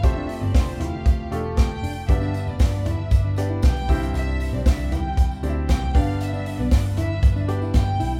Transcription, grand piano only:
<<
  \new Staff \with { instrumentName = "Grand piano" } { \time 4/4 \key g \mixolydian \tempo 4 = 117 <a f' g' c''>2 r8 <a f' g' a'>4. | <b d' g' d''>2 r8 <b d' g' d''>4 <c' e' g' e''>8~ | <c' e' g' e''>4. r4 <c' e' g' d'' e''>4 <b d' g' d''>8~ | <b d' g' d''>4. r4 <b d' g' d''>4. | }
  \new Staff \with { instrumentName = "Grand piano" } { \clef bass \time 4/4 \key g \mixolydian c4. r2 r8 | <g, d>4. r2 g,8~ | g,4 r2 r8 <g, d>8~ | <g, d>4 r2. | }
>>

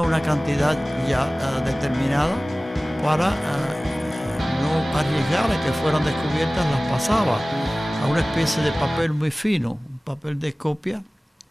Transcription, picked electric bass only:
\new Staff \with { instrumentName = "Picked electric bass" } { \clef bass \time 4/4 \key b \mixolydian \tempo 4 = 110 e,8 e,8. b,,8. e,8. d,8. dis,8 | r16 fis,8 r16 dis,8 r16 gis,8. dis16 r16 dis,8 r16 gis,,16 | e,8 e,8. g,8. e,8. e,8. e,8 | r16 b,,8 r16 gis,8 r16 cis16 a,,8 a,16 r16 cis,8 r16 fis,,16 |
e,,8 r2. r8 | }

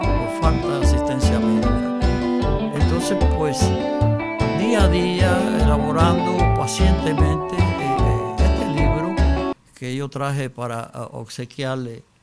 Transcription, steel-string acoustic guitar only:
\new Staff \with { instrumentName = "Steel-string acoustic guitar" } { \time 4/4 \key g \major \tempo 4 = 151 << { r4 <g b f'>8 <b f'>8 r4 <g b f'>8 <b f'>8 | r4 <g b f'>8 <b f'>8 r4 <g b f'>4 | r4 <d a c' fis'>8 <c' fis'>8 r4 <d a c' fis'>8 <c' fis'>8 | r4 <d a c' fis'>8 <c' fis'>8 r4 <d a c' fis'>8 <c' fis'>8 |
r4 <e g cis' e'>8 <cis' e'>8 r4 <e g cis' e'>8 <cis' e'>8 | r4 <e g cis' e'>8 <cis' e'>8 r4 <e g cis' e'>8 <cis' e'>8 | } \\ { g2 d2 | g2 d2 | d2 a,2 | d2 a,2 |
a,2 e,2 | a,2 e,2 | } >> }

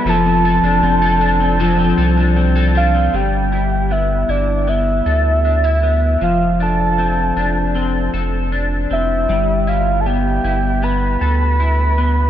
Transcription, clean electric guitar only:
\new Staff \with { instrumentName = "Clean electric guitar" } { \time 4/4 \key g \mixolydian \tempo 4 = 78 <f a'>16 c'16 a'16 d'16 c'16 a'16 d'16 c'16 <f a'>16 c'16 a'16 d'16 c'16 a'16 d'16 c'16 | g8 e'8 b8 e'8 b8 a'8 d'16 e'16 b8 | f8 d'8 c'8 d'8 c'8 a'8 d'8 c'8 | g8 e'8 b8 e'8 b8 a'8 e'8 b8 | }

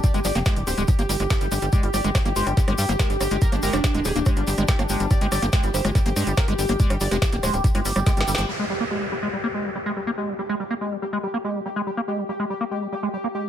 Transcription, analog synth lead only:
\new Staff \with { instrumentName = "Analog synth lead" } { \time 4/4 \key g \phrygian \tempo 4 = 142 << { d''8 d''8 r8 c''8 r4 g'8 r8 | d''8 d''8 r8 c''8 r4 bes'8 r8 | bes'8 bes'8 r8 aes'8 r4 g'8 r8 | d''8 d''8 r8 c''8 r4 bes'8 r8 |
d''8 d''8 r8 c''8 r4 g'8 r8 | r1 | r1 | r1 | } \\ { r16 g'16 r16 g'16 g'16 g'16 r16 g'16 r16 g'16 g'16 g'16 r16 g'16 g'16 g'16 | r16 g'16 r16 g'16 g'16 g'16 r16 g'16 r16 g'16 g'16 g'16 r16 g'16 g'16 g'16 | r16 d'16 r16 d'16 d'16 d'16 r16 d'16 r16 d'16 d'16 d'16 r16 d'16 d'16 d'16 | r16 g'16 r16 g'16 g'16 g'16 r16 g'16 r16 g'16 g'16 g'16 r16 g'16 g'16 g'16 |
r16 g'16 r16 g'16 g'16 g'16 r16 g'16 r16 g'16 g'16 g'16 r16 g'16 g'16 g'16 | r1 | r1 | r1 | } >> }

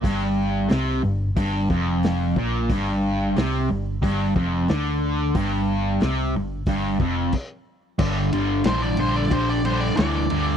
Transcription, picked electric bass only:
\new Staff \with { instrumentName = "Picked electric bass" } { \clef bass \time 4/4 \key g \minor \tempo 4 = 90 g,,4 c,8 g,,8 g,,8 f,,4 bes,,8 | g,,4 c,8 g,,8 g,,8 f,,8 d,4 | g,,4 c,8 g,,8 g,,8 f,,8 r4 | g,,8 g,,8 bes,,8 bes,,8 bes,,4 d,8 d,8 | }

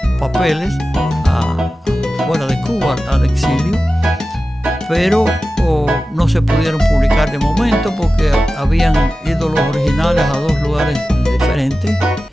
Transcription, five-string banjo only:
\new Staff \with { instrumentName = "Five-string banjo" } { \time 4/4 \key e \major \tempo 4 = 195 r4 <b dis' fis'>8 r4. <b dis' fis'>8 r8 | r4 <b e'>8 r4. <b e'>8 r8 | r4 <b dis' fis'>8 r4. <b dis' fis'>8 r8 | r4 <b e'>8 r4. <b e'>8 r8 |
r4 <b e'>8 r4. <b e'>8 r8 | r4 <a cis' e'>8 r4. <a cis' e'>8 r8 | r4 <a cis' e'>8 r4. <a cis' e'>8 r8 | r4 <b e'>8 r4. <b e'>8 r8 |
r4 <b e'>8 r4. <b e'>8 r8 | r4 <b dis' fis'>8 r4. <b dis' fis'>8 r8 | }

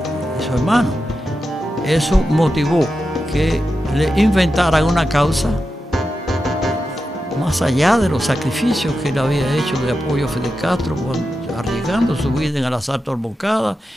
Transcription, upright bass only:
\new Staff \with { instrumentName = "Upright bass" } { \clef bass \time 4/4 \key f \mixolydian \tempo 4 = 173 f,4. a,4. bes,4~ | bes,4. bes,4. ees,4~ | ees,4. aes,,4. des,4~ | des,4. aes,,4. f,,4 |
r4 f,8 r8 f,8 f,8 f,8 r8 | r4. f,4. f,4~ | f,4. bes,,4. ees,4~ | ees,4. bes,,4. e,4~ |
e,4. a,,4. d,4 | }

